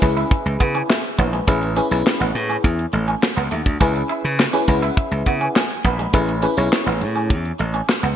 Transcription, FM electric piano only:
0.01 0.90 C#4 medium
0.01 0.89 E4 medium
0.01 0.89 G#4 medium
0.01 0.90 B4 loud
0.89 1.17 G#4 medium
0.89 1.17 E5 medium
1.19 1.33 E4 medium
1.19 1.32 C#5 medium
1.33 1.47 B4 medium
1.47 1.70 C#4 medium
1.47 1.70 E4 medium
1.47 1.70 G#4 medium
1.47 1.70 B4 loud
1.77 1.88 C#4 medium
1.77 1.88 E4 medium
1.77 1.88 G#4 medium
1.77 1.88 B4 loud
1.91 2.79 C#4 medium
1.91 2.79 E4 medium
1.91 2.79 G#4 medium
1.91 2.79 B4 medium
3.81 4.35 C#4 medium
3.81 4.36 E4 medium
3.81 4.36 G#4 medium
3.81 4.36 B4 medium
4.53 4.64 C#4 medium
4.53 4.64 E4 medium
4.53 4.65 G#4 medium
4.53 4.65 B4 loud
4.68 5.56 C#4 medium
4.68 5.56 E4 medium
4.68 5.56 G#4 medium
4.68 5.56 B4 loud
4.68 4.95 F#5 medium
4.97 5.52 E5 medium
5.56 5.83 G#5 medium
5.85 6.12 B5 medium
6.13 6.35 C#4 medium
6.13 6.36 E4 medium
6.13 6.36 G#4 medium
6.13 6.36 B4 loud
6.42 6.54 C#4 medium
6.42 6.54 E4 medium
6.42 6.54 G#4 medium
6.42 6.54 B4 loud
6.57 7.45 C#4 medium
6.57 7.45 E4 medium
6.57 7.45 G#4 medium
6.57 7.45 C#5 loud

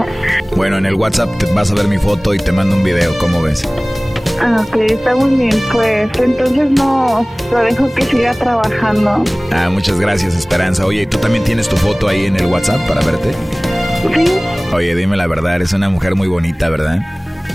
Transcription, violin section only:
0.00 0.83 A4 medium
1.14 1.73 C5 medium
1.76 2.35 A#4 medium
2.39 2.98 C5 medium
3.03 3.49 D5 medium
3.66 4.23 C5 medium
4.27 4.89 A#4 medium
4.91 5.48 C5 medium
5.53 5.99 D5 medium
6.15 6.73 C5 medium
6.78 7.36 A#4 medium
7.40 8.02 C5 medium
8.03 8.49 D5 medium
8.65 9.23 C5 medium
9.28 9.86 A#4 medium
9.90 10.83 A4 medium
11.14 11.57 C5 medium
11.61 12.05 D5 medium
12.08 12.22 D5 medium
12.40 13.29 F5 medium
13.64 14.08 F5 medium
14.12 14.55 F5 medium
14.58 14.72 D5 medium

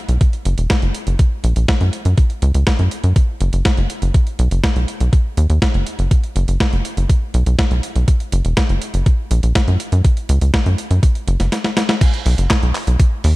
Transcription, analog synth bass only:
0.09 0.18 B1 medium
0.45 0.55 F#1 medium
0.58 0.67 E1 medium
0.82 0.92 F#1 medium
1.07 1.17 F#1 medium
1.44 1.53 A#1 medium
1.56 1.66 A#1 medium
1.81 1.90 F#2 medium
2.05 2.15 F#2 medium
2.42 2.52 C#2 loud
2.55 2.64 C#2 medium
2.79 2.89 F#2 medium
3.04 3.13 F#2 medium
3.41 3.50 F#1 medium
3.53 3.63 F#1 medium
3.77 3.87 F#1 medium
4.02 4.12 F#1 medium
4.39 4.49 B1 medium
4.51 4.61 F#1 medium
4.76 4.85 B1 medium
5.00 5.10 B1 medium
5.37 5.47 D#2 medium
5.50 5.59 D#2 medium
5.74 5.84 F#1 medium
5.99 6.08 F#1 medium
6.36 6.45 F#1 loud
6.48 6.58 F#1 medium
6.73 6.82 F#1 medium
6.97 7.07 F#1 medium
7.34 7.44 B1 medium
7.46 7.56 B1 medium
7.71 7.81 B1 medium
7.96 8.05 B1 medium
8.32 8.42 F#1 medium
8.45 8.54 E1 medium
8.69 8.79 F#1 medium
8.94 9.04 F#1 medium
9.31 9.40 A#1 medium
9.43 9.53 A#1 medium
9.68 9.77 F#2 medium
9.92 10.02 F#2 medium
10.29 10.39 C#2 loud
10.41 10.51 C#2 medium
10.66 10.76 F#2 medium
10.91 11.00 F#2 medium
11.27 11.37 F#1 medium
11.40 11.49 F#1 medium
12.26 12.35 B1 loud
12.38 12.48 F#1 medium
12.63 12.72 B1 medium
12.87 12.97 B1 medium
13.24 13.34 D#2 medium

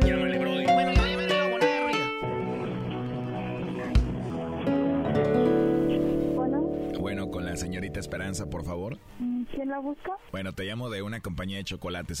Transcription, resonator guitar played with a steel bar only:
0.68 0.99 F5 loud
0.98 1.29 B4 loud
0.98 1.28 E5 loud
1.29 1.58 F#4 medium
1.29 1.60 D5 loud
1.61 1.91 D4 medium
1.61 1.92 B4 loud
1.93 3.92 A4 loud

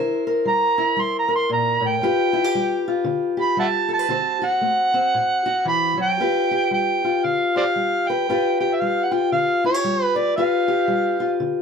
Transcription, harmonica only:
0.48 1.02 A#5 loud
1.01 1.16 C6 loud
1.19 1.34 A#5 medium
1.36 1.51 C6 loud
1.53 1.88 A#5 medium
1.87 2.87 G5 loud
3.41 3.58 B5 loud
3.60 3.68 E5 medium
3.60 3.66 F#5 medium
3.60 3.93 A5 loud
3.94 4.47 A5 loud
4.46 5.63 F#5 loud
5.68 5.97 B5 loud
6.02 6.69 G5 loud
6.73 7.26 G5 medium
7.24 7.55 F5 medium
7.57 7.64 C5 medium
7.57 7.64 D5 medium
7.57 8.09 F5 medium
8.08 8.60 G5 medium
8.60 8.76 G5 medium
8.74 8.82 E5 medium
8.80 9.05 F5 medium
9.04 9.14 F#5 medium
9.13 9.32 G5 medium
9.32 9.62 F5 loud
9.66 10.04 C#5 medium
10.04 10.18 B4 medium
10.17 10.36 D5 medium
10.37 11.37 F5 medium

